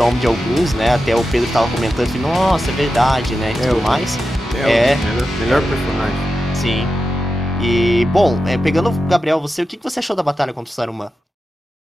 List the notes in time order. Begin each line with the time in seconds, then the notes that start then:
Already playing: B2 F#3 B3
0.10 B1 B2 F#3 B3, kick
0.26 F#1 F#2 C#3 F#3, kick, crash
0.41 F#1
0.56 F#1 F#2 C#3, snare, crash
0.71 F#1, kick
0.86 F#1 F#2 C#3, kick, crash
1.02 F#1
1.15 F#1 F#2 C#3, snare, crash
1.29 E1 E2 B2 E3, kick, crash
1.45 E1 E2 B2 E3, crash
1.61 E1
1.75 E1 E2 B2, snare, crash
1.91 E1, kick
2.05 E1 E2 B2, kick, crash
2.20 E1
2.34 E1 E2 B2 E3, snare, crash
2.50 E1, kick
2.64 F#1 F#2 C#3 F#3, kick, crash
2.80 F#1
2.94 F#1 F#2 C#3, snare, crash
3.10 F#1, kick
3.25 F#1 F#2 C#3, kick, crash
3.41 F#1
3.55 F#1 F#2 C#3, snare, crash
3.70 F#1 F#2 C#3 F#3, kick
3.86 B1 B2 F#3 B3, kick, crash
4.03 B1
4.18 B1 B2 F#3, snare, crash
4.35 B1, kick
4.51 B1 B2 F#3, kick, crash
4.69 B1
4.84 B1 B2 F#3 B3, snare
5.01 E1 B2 F#3 B3, floor tom
5.18 F#1 F#2 C#3 F#3, kick, ride bell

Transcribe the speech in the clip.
nome de alguns, né? Até o Pedro tava comentando, falei, nossa, é verdade, né? E tudo mais. É, É. melhor É. personagem. Sim. E, bom, é, pegando, Gabriel, você, o que, que você achou da batalha contra o Saruman?